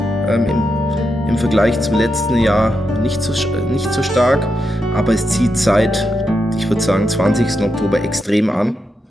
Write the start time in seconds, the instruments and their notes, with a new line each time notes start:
Already playing: picked electric bass G1, steel-string acoustic guitar G2 G3 A#3
0.00 steel-string acoustic guitar D4
0.47 picked electric bass D2, steel-string acoustic guitar A#4
0.97 steel-string acoustic guitar A#3
1.45 steel-string acoustic guitar D4
1.93 steel-string acoustic guitar A#4
2.40 picked electric bass F#1, steel-string acoustic guitar F#3
2.88 steel-string acoustic guitar D4
3.38 steel-string acoustic guitar F#4
3.84 steel-string acoustic guitar G4
4.09 steel-string acoustic guitar A4
4.34 picked electric bass A1, steel-string acoustic guitar A4
4.82 steel-string acoustic guitar F#4
5.30 steel-string acoustic guitar F#3
5.79 steel-string acoustic guitar G3
6.27 picked electric bass A1, steel-string acoustic guitar A2
6.76 steel-string acoustic guitar A3
7.25 steel-string acoustic guitar C4
7.74 steel-string acoustic guitar D4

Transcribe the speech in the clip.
ähm, im, im Vergleich zum letzten Jahr nicht so, nicht so stark, aber es zieht seit, ich würde sagen, 20. Oktober extrem an.